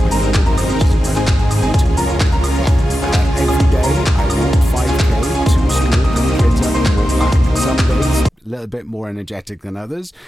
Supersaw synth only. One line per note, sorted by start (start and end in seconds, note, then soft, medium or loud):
0.11 0.28 C4 loud
0.11 0.28 D#4 medium
0.11 0.28 A#4 loud
0.46 0.78 C4 loud
0.46 0.78 D#4 medium
0.46 0.78 A#4 loud
0.81 1.08 C4 medium
0.81 1.08 D#4 medium
0.81 1.08 G#4 loud
1.16 1.36 C4 medium
1.16 1.36 D#4 medium
1.16 1.36 G#4 loud
1.39 1.60 C4 medium
1.39 1.60 D#4 medium
1.39 1.60 G#4 loud
1.62 1.71 C4 medium
1.62 1.71 D#4 medium
1.62 1.71 G#4 loud
1.74 1.95 C#4 medium
1.74 1.95 F4 medium
1.74 1.95 G#4 loud
1.97 2.14 C#4 medium
1.97 2.14 F4 medium
1.97 2.14 A#4 loud
2.32 2.64 C#4 loud
2.32 2.64 F4 loud
2.32 2.64 A#4 loud
2.67 2.94 C#4 medium
2.67 2.94 F4 medium
2.67 2.94 G#4 loud
3.02 3.22 C#4 medium
3.02 3.23 F4 medium
3.02 3.22 G#4 loud
3.25 3.46 C#4 medium
3.25 3.46 F4 medium
3.25 3.46 G#4 loud
3.48 3.57 C#4 medium
3.48 3.57 F4 medium
3.48 3.57 G#4 loud
3.60 3.81 C#4 loud
3.60 3.81 F4 medium
3.60 3.81 G#4 loud
3.83 4.00 C#4 loud
3.83 4.00 F4 medium
3.83 4.00 A#4 loud
4.18 4.50 C#4 loud
4.18 4.50 F4 medium
4.18 4.50 A#4 loud
4.53 4.80 C#4 medium
4.53 4.80 F4 medium
4.53 4.80 G#4 loud
4.88 5.09 C#4 medium
4.88 5.09 F4 medium
4.88 5.09 G#4 medium
5.11 5.32 C#4 medium
5.11 5.32 F4 medium
5.11 5.32 G#4 loud
5.35 5.43 C#4 medium
5.35 5.43 F4 medium
5.35 5.43 G#4 loud
5.46 5.67 A#3 loud
5.46 5.67 C4 medium
5.46 5.67 D#4 medium
5.46 5.67 G4 medium
5.46 5.67 C5 loud
5.69 5.86 A#3 loud
5.69 5.86 C4 medium
5.69 5.86 D#4 medium
5.69 5.86 G4 medium
5.69 5.86 D#5 loud
6.04 6.37 A#3 loud
6.04 6.36 C4 medium
6.04 6.36 D#4 medium
6.04 6.37 G4 loud
6.04 6.36 D#5 loud
6.39 6.66 A#3 medium
6.39 6.66 C4 medium
6.39 6.66 D#4 medium
6.39 6.66 G4 medium
6.39 6.66 C5 loud
6.74 6.95 A#3 medium
6.74 6.95 C4 medium
6.74 6.95 D#4 medium
6.74 6.95 G4 medium
6.74 6.95 C5 loud
6.97 7.18 A#3 medium
6.97 7.18 C4 medium
6.97 7.18 D#4 medium
6.97 7.18 G4 medium
6.97 7.18 C5 loud
7.21 7.30 A#3 loud
7.21 7.30 C4 medium
7.21 7.30 D#4 medium
7.21 7.30 G4 medium
7.21 7.30 C5 loud
7.32 7.53 A#3 medium
7.32 7.53 C4 medium
7.32 7.53 D#4 medium
7.32 7.53 G4 medium
7.32 7.53 C5 loud
7.56 7.72 A#3 loud
7.56 7.72 C4 medium
7.56 7.72 D#4 medium
7.56 7.72 G4 medium
7.56 7.72 D#5 loud
7.90 8.23 A#3 loud
7.90 8.22 C4 medium
7.90 8.22 D#4 medium
7.90 8.23 G4 medium
7.90 8.23 D#5 loud
8.25 8.29 A#3 medium
8.25 8.29 C4 medium
8.25 8.29 D#4 medium
8.25 8.29 G4 medium
8.25 8.29 C5 loud